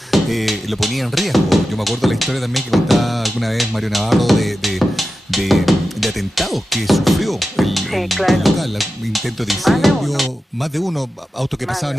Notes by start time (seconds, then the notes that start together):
0.13 kick, closed hi-hat
0.48 closed hi-hat
0.83 closed hi-hat
1.17 closed hi-hat
1.35 kick, closed hi-hat
1.52 kick, closed hi-hat
1.87 closed hi-hat
2.04 kick
2.21 closed hi-hat
2.56 closed hi-hat
2.73 kick
2.91 kick, closed hi-hat
3.25 closed hi-hat
3.60 closed hi-hat
3.95 closed hi-hat
4.12 kick, closed hi-hat
4.29 kick, closed hi-hat
4.64 closed hi-hat
4.81 kick
4.99 closed hi-hat
5.33 closed hi-hat
5.51 kick, closed hi-hat
5.68 kick, closed hi-hat
6.03 closed hi-hat
6.37 closed hi-hat
6.72 closed hi-hat
6.89 kick, closed hi-hat
7.07 kick, closed hi-hat
7.42 closed hi-hat
7.59 kick
7.77 closed hi-hat
8.11 closed hi-hat
8.28 kick, closed hi-hat
8.46 kick, closed hi-hat
8.81 closed hi-hat
9.15 closed hi-hat
9.50 closed hi-hat
9.67 kick, closed hi-hat
9.84 kick, closed hi-hat
10.19 closed hi-hat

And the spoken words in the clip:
eh, lo ponía en riesgo. Yo me acuerdo de la historia también que contaba alguna vez Mario Navarro de, de, atentados que sufrió el, local, intentos de incendio, más de uno, autos que pasaban